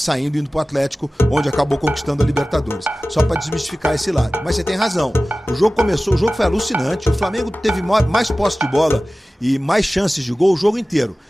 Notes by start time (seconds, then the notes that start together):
1.20 bombo low, cowbell, djembe bass
1.37 bombo rim
1.53 cowbell, djembe tone
1.71 djembe slap
1.87 bombo rim, cowbell, djembe bass
2.04 djembe tone
2.21 bombo low, cowbell
2.37 bombo rim, cowbell, djembe slap
2.54 djembe tone, djembe bass
2.70 bombo rim, cowbell, djembe slap
2.86 bombo rim
3.03 cowbell, djembe tone
3.19 bombo low, cowbell, djembe bass
3.36 bombo rim
3.52 cowbell, djembe tone
3.69 djembe slap
3.85 bombo rim, cowbell, djembe bass
4.01 djembe tone
4.17 bombo low, cowbell
4.34 bombo rim, cowbell, djembe slap
4.50 djembe tone, djembe bass
4.66 bombo rim, cowbell, djembe slap
4.82 bombo rim
4.99 cowbell, djembe tone
5.15 bombo low, cowbell, djembe bass
5.31 bombo rim
5.48 cowbell, djembe tone
5.64 djembe slap
5.79 bombo rim, cowbell, djembe bass
5.96 djembe tone
6.11 bombo low, cowbell
6.28 bombo rim, cowbell, djembe slap
6.44 djembe tone, djembe bass
6.59 bombo rim, cowbell, djembe slap
6.75 bombo rim
6.91 cowbell, djembe tone
7.06 bombo low, cowbell, djembe bass
7.23 bombo rim, djembe slap
7.38 cowbell, djembe tone
7.54 bombo rim, djembe slap
7.68 bombo rim, cowbell, djembe slap, djembe bass
7.84 bombo rim, djembe tone
7.99 bombo rim, bombo low, cowbell, djembe slap
8.14 bombo rim, cowbell
8.30 bombo rim, djembe slap, djembe tone, djembe bass
8.45 bombo rim, cowbell, djembe slap
8.61 bombo rim
8.75 cowbell, djembe tone
8.90 bombo low, cowbell, djembe bass